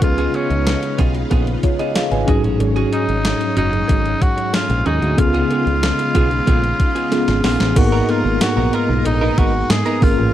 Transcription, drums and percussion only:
0.02 kick loud
0.02 closed hi-hat loud
0.02 cowbell medium
0.18 closed hi-hat medium
0.34 closed hi-hat medium
0.51 closed hi-hat soft
0.67 snare loud
0.67 closed hi-hat medium
0.67 cowbell medium
0.83 closed hi-hat medium
0.98 kick medium
0.98 closed hi-hat medium
1.15 closed hi-hat soft
1.30 kick medium
1.30 closed hi-hat medium
1.30 cowbell medium
1.47 closed hi-hat soft
1.63 kick medium
1.63 closed hi-hat medium
1.79 closed hi-hat medium
1.95 snare loud
1.95 closed hi-hat medium
1.95 cowbell medium
2.12 closed hi-hat soft
2.28 kick loud
2.28 closed hi-hat medium
2.28 cowbell medium
2.44 closed hi-hat medium
2.60 closed hi-hat loud
2.60 cowbell medium
2.76 closed hi-hat medium
2.93 closed hi-hat medium
3.09 closed hi-hat soft
3.25 snare loud
3.25 closed hi-hat loud
3.25 cowbell medium
3.41 closed hi-hat medium
3.57 closed hi-hat medium
3.73 closed hi-hat soft
3.88 kick medium
3.88 closed hi-hat medium
3.88 cowbell medium
4.06 closed hi-hat soft
4.22 kick medium
4.22 closed hi-hat medium
4.38 closed hi-hat medium
4.53 snare loud
4.53 closed hi-hat medium
4.53 cowbell medium
4.70 closed hi-hat medium
4.86 closed hi-hat medium
4.86 cowbell medium
5.02 closed hi-hat soft
5.18 kick loud
5.18 closed hi-hat loud
5.18 cowbell medium
5.34 closed hi-hat medium
5.51 closed hi-hat medium
5.51 cowbell medium
5.67 closed hi-hat soft
5.83 snare loud
5.83 closed hi-hat loud
5.83 cowbell medium
5.99 closed hi-hat medium
6.15 kick medium
6.15 closed hi-hat medium
6.31 closed hi-hat soft
6.46 kick medium
6.46 closed hi-hat medium
6.46 cowbell medium
6.64 closed hi-hat medium
6.80 kick medium
6.80 closed hi-hat medium
6.96 closed hi-hat medium
7.12 snare medium
7.12 closed hi-hat medium
7.12 cowbell medium
7.28 snare medium
7.28 closed hi-hat medium
7.44 snare medium
7.44 open hi-hat medium
7.44 cowbell medium
7.60 snare medium
7.60 closed hi-hat medium
7.76 kick loud
7.76 closed hi-hat loud
7.76 crash medium
7.76 cowbell medium
8.09 closed hi-hat medium
8.09 cowbell medium
8.41 snare loud
8.41 closed hi-hat loud
8.41 tambourine medium
8.41 cowbell medium
8.73 closed hi-hat medium
9.05 closed hi-hat medium
9.05 cowbell medium
9.38 kick medium
9.38 closed hi-hat medium
9.70 snare loud
9.70 closed hi-hat medium
9.70 tambourine medium
9.70 cowbell medium
9.86 closed hi-hat medium
10.02 kick loud
10.02 open hi-hat medium
10.02 cowbell medium

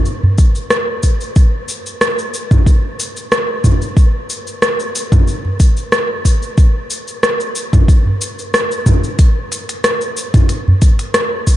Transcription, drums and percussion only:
0.05 shaker soft
0.23 udu medium
0.38 kick medium
0.38 shaker medium
0.55 shaker soft
0.70 cross-stick medium
0.70 shaker soft
1.03 kick medium
1.03 shaker medium
1.21 shaker soft
1.36 kick loud
1.36 shaker soft
1.68 shaker medium
1.86 shaker soft
2.01 cross-stick medium
2.01 shaker soft
2.19 shaker soft
2.34 shaker medium
2.51 kick loud
2.51 mid tom medium
2.51 shaker soft
2.66 kick loud
2.66 shaker soft
2.99 shaker medium
3.16 shaker soft
3.32 cross-stick medium
3.32 shaker soft
3.64 kick medium
3.64 mid tom medium
3.64 shaker medium
3.82 shaker soft
3.97 kick loud
3.97 shaker soft
4.30 shaker medium
4.47 shaker soft
4.62 cross-stick medium
4.62 shaker soft
4.80 shaker soft
4.95 shaker medium
5.12 kick loud
5.12 mid tom medium
5.12 shaker soft
5.27 shaker soft
5.45 udu medium
5.60 kick loud
5.60 shaker medium
5.77 shaker soft
5.92 cross-stick medium
5.92 shaker soft
6.25 kick medium
6.25 shaker medium
6.42 shaker soft
6.58 kick loud
6.58 shaker soft
6.90 shaker medium
7.08 shaker soft
7.23 cross-stick medium
7.23 shaker soft
7.40 shaker soft
7.55 shaker medium
7.73 kick loud
7.73 mid tom medium
7.73 shaker soft
7.88 kick loud
7.88 shaker soft
8.06 udu medium
8.21 shaker medium
8.39 shaker soft
8.54 cross-stick medium
8.54 shaker soft
8.71 shaker soft
8.86 kick medium
8.86 mid tom medium
8.86 shaker medium
9.04 shaker soft
9.19 kick loud
9.19 closed hi-hat medium
9.19 shaker soft
9.52 closed hi-hat soft
9.52 shaker medium
9.69 closed hi-hat soft
9.69 shaker soft
9.84 cross-stick medium
9.84 closed hi-hat soft
9.84 shaker soft
10.01 shaker soft
10.17 shaker medium
10.34 kick medium
10.34 closed hi-hat soft
10.34 mid tom medium
10.34 shaker soft
10.49 closed hi-hat soft
10.49 shaker soft
10.68 udu medium
10.82 kick medium
10.82 closed hi-hat soft
10.82 shaker medium
10.99 closed hi-hat soft
10.99 shaker soft
11.14 cross-stick medium
11.14 closed hi-hat soft
11.14 shaker soft
11.47 kick medium
11.47 shaker medium

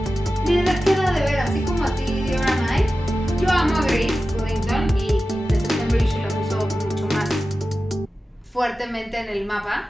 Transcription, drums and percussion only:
0.06 closed hi-hat medium
0.16 closed hi-hat medium
0.26 closed hi-hat medium
0.36 closed hi-hat medium
0.46 closed hi-hat medium
0.66 snare medium
0.66 closed hi-hat soft
0.66 open hi-hat medium
0.71 closed hi-hat medium
0.76 closed hi-hat medium
0.82 closed hi-hat medium
0.86 snare loud
0.86 closed hi-hat medium
0.96 closed hi-hat medium
1.07 closed hi-hat medium
1.17 closed hi-hat medium
1.27 closed hi-hat medium
1.47 closed hi-hat medium
1.67 closed hi-hat medium
1.77 closed hi-hat medium
1.87 closed hi-hat medium
1.97 closed hi-hat medium
2.07 closed hi-hat medium
2.27 closed hi-hat soft
2.32 closed hi-hat medium
2.38 closed hi-hat medium
2.42 closed hi-hat medium
2.47 snare loud
2.47 closed hi-hat medium
2.58 closed hi-hat medium
2.68 closed hi-hat medium
2.78 kick loud
2.78 closed hi-hat medium
2.88 closed hi-hat medium
3.08 closed hi-hat medium
3.28 closed hi-hat medium
3.38 closed hi-hat medium
3.48 closed hi-hat medium
3.58 closed hi-hat medium
3.68 closed hi-hat medium
3.75 closed hi-hat medium
3.82 closed hi-hat medium
3.89 snare loud
3.89 closed hi-hat medium
3.89 open hi-hat medium
3.95 closed hi-hat medium
4.02 closed hi-hat medium
4.09 snare loud
4.09 closed hi-hat medium
4.15 closed hi-hat medium
4.22 closed hi-hat medium
4.29 closed hi-hat medium
4.39 closed hi-hat medium
4.49 closed hi-hat soft
4.56 closed hi-hat medium
4.62 closed hi-hat medium
4.69 closed hi-hat medium
4.89 kick loud
4.89 closed hi-hat medium
4.99 closed hi-hat medium
5.09 kick medium
5.09 closed hi-hat medium
5.19 closed hi-hat medium
5.30 closed hi-hat medium
5.50 kick loud
5.50 closed hi-hat soft
5.55 closed hi-hat medium
5.60 closed hi-hat medium
5.65 closed hi-hat medium
5.70 snare loud
5.70 closed hi-hat medium
5.80 closed hi-hat soft
5.90 kick medium
5.90 closed hi-hat medium
6.00 kick loud
6.00 closed hi-hat medium
6.10 closed hi-hat medium
6.30 closed hi-hat medium
6.50 closed hi-hat medium
6.60 closed hi-hat medium
6.70 closed hi-hat medium
6.80 closed hi-hat medium
6.90 closed hi-hat medium
7.10 snare medium
7.10 closed hi-hat soft
7.16 closed hi-hat soft
7.21 closed hi-hat medium
7.26 closed hi-hat medium
7.30 snare loud
7.30 closed hi-hat medium
7.41 closed hi-hat soft
7.51 closed hi-hat medium
7.61 closed hi-hat medium
7.71 closed hi-hat medium
7.91 closed hi-hat medium

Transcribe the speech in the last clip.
me da- queda de ver, así como a ti, Diora Night. Yo amo a Grace Coddington y The September Issue la puso mucho más fuertemente en el mapa.